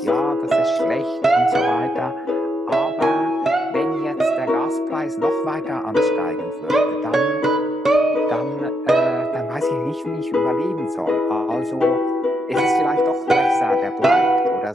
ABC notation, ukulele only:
X:1
M:4/4
L:1/8
Q:"Swing" 1/4=82
K:E
V:1 name="Ukulele"
[EGBc] [EGc] [EGBc] [EGc] [EGBc] [EGc] [EGBc] [EGc] | [EF^Ac] [EFc] [EFAc] [EFc] [EFAc] [EFc] [EFAc] [EFc] | [DABc] [DAc] [DABc] [DAc] [DABc] [DAc] [DABc] [DAc] | [EGB] [EG] [EGB] [EG] [EGB] [EG] [EGBd] [EGd] |
[K:Em] [EFGB] [EFB] [EFGB] [EFB] [EGB] [EB] [EFGB] [EFB] |]